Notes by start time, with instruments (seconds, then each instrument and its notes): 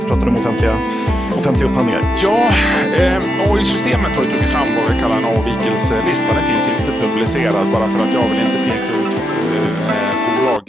Already playing: string section C3 A3 E4 G4, cello G3, felt piano G3 A3, riser
0.01 shaker
0.12 felt piano C4, synth arpeggio sound C5, kick, shaker
0.24 synth arpeggio sound E5
0.36 cello B3, felt piano E4, synth arpeggio sound G4, shaker
0.48 synth arpeggio sound A5
0.60 felt piano C4, synth arpeggio sound A4, kick
0.72 synth arpeggio sound G4
0.84 felt piano A3, shaker
1.07 felt piano G3, cello A3, synth arpeggio sound G4, kick, shaker
1.31 cello F3, felt piano A3, synth arpeggio sound C5, shaker
1.55 cello G3, felt piano C4, synth arpeggio sound C5, kick, shaker
1.67 synth arpeggio sound E5, shaker
1.79 cello A3, felt piano E4, synth arpeggio sound G4, shaker
1.91 synth arpeggio sound A5, shaker
2.03 felt piano C4, synth arpeggio sound A4, kick, shaker
2.15 synth arpeggio sound G4
2.26 felt piano A3, cello D4, shaker
2.50 felt piano G3, synth arpeggio sound G4, kick
2.74 felt piano A3, synth arpeggio sound C5, shaker
2.98 cello C4, felt piano C4, synth arpeggio sound C5, kick, shaker
3.10 synth arpeggio sound E5
3.22 cello A3, felt piano E4, synth arpeggio sound G4, shaker
3.34 synth arpeggio sound A5
3.45 cello G3, felt piano C4, synth arpeggio sound A4, kick, shaker
3.57 synth arpeggio sound G4, shaker
3.69 cello A3, felt piano A3, shaker
3.81 shaker
3.93 felt piano G3, synth arpeggio sound G4, kick, shaker
4.17 felt piano A3, cello D4, synth arpeggio sound C5, shaker
4.41 felt piano C4, synth arpeggio sound C5, kick
4.52 synth arpeggio sound E5
4.65 felt piano E4, synth arpeggio sound G4, shaker
4.76 synth arpeggio sound A5
4.88 cello C4, felt piano C4, synth arpeggio sound A4, kick, shaker
5.00 synth arpeggio sound G4
5.12 cello A3, felt piano A3, shaker
5.36 cello G3, felt piano G3, synth arpeggio sound G4, kick, shaker
5.48 shaker
5.60 felt piano A3, cello A3, synth arpeggio sound C5, shaker
5.72 shaker
5.83 felt piano C4, synth arpeggio sound C5, kick, shaker
5.95 synth arpeggio sound E5
6.07 cello D4, felt piano E4, synth arpeggio sound G4, shaker
6.19 synth arpeggio sound A5
6.31 felt piano C4, synth arpeggio sound A4, kick
6.43 synth arpeggio sound G4
6.55 synth arpeggio sound C5, felt piano C5, shaker
6.79 felt piano A3, cello C4, synth arpeggio sound A4, kick, shaker
7.03 felt piano A3, cello A3, synth arpeggio sound C5, shaker
7.26 cello E3, string section G3, felt piano E4, synth arpeggio sound E5, kick, shaker
7.38 synth arpeggio sound G5, shaker
7.50 cello G3, synth arpeggio sound G4, felt piano G4, shaker
7.62 synth arpeggio sound E6, shaker
7.74 felt piano E4, synth arpeggio sound B4, kick, shaker
7.86 synth arpeggio sound E6
7.98 felt piano B3, cello C4, shaker
8.22 felt piano G3, synth arpeggio sound G4, kick
8.45 felt piano B3, synth arpeggio sound E5, shaker
8.69 cello B3, felt piano E4, synth arpeggio sound E5, kick, shaker
8.82 synth arpeggio sound G5
8.93 cello G3, synth arpeggio sound G4, felt piano G4, shaker
9.05 synth arpeggio sound E6
9.17 cello D3, felt piano E4, synth arpeggio sound B4, kick, shaker
9.29 synth arpeggio sound E6, shaker
9.41 cello E3, felt piano B3, shaker
9.53 shaker
9.65 felt piano G3, synth arpeggio sound G4, kick, shaker
9.88 cello A3, felt piano B3, synth arpeggio sound E5, shaker
10.12 felt piano E4, synth arpeggio sound E5, kick
10.24 synth arpeggio sound G5
10.36 synth arpeggio sound G4, felt piano G4, shaker
10.48 synth arpeggio sound E6